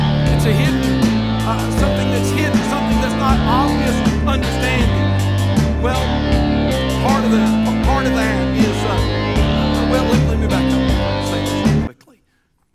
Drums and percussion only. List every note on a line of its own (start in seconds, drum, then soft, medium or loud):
0.26 kick loud
0.26 closed hi-hat medium
0.65 closed hi-hat medium
0.83 closed hi-hat medium
1.02 snare loud
1.02 closed hi-hat medium
1.40 closed hi-hat medium
1.59 closed hi-hat medium
1.77 kick loud
1.77 closed hi-hat medium
2.16 closed hi-hat medium
2.54 snare loud
2.54 closed hi-hat medium
2.91 kick medium
2.91 snare soft
2.91 closed hi-hat medium
3.29 kick loud
3.29 closed hi-hat medium
3.68 closed hi-hat medium
3.87 closed hi-hat medium
4.05 snare loud
4.05 closed hi-hat medium
4.43 closed hi-hat medium
4.62 closed hi-hat medium
4.81 kick loud
4.81 closed hi-hat medium
5.19 closed hi-hat medium
5.38 closed hi-hat medium
5.56 snare loud
5.56 closed hi-hat medium
5.95 closed hi-hat medium
6.32 kick loud
6.32 closed hi-hat medium
6.71 closed hi-hat medium
6.89 closed hi-hat medium
7.08 snare loud
7.08 closed hi-hat medium
7.46 closed hi-hat medium
7.65 closed hi-hat medium
7.84 kick medium
7.84 closed hi-hat medium
8.21 closed hi-hat medium
8.59 snare loud
8.59 closed hi-hat medium
8.97 kick medium
8.97 closed hi-hat medium
9.36 kick loud
9.36 closed hi-hat medium
9.74 closed hi-hat medium
9.94 closed hi-hat medium
10.12 snare loud
10.12 closed hi-hat medium
10.50 closed hi-hat medium
10.70 closed hi-hat medium
10.88 kick loud
10.88 closed hi-hat medium
11.26 closed hi-hat medium
11.46 closed hi-hat medium
11.65 snare loud
11.65 closed hi-hat medium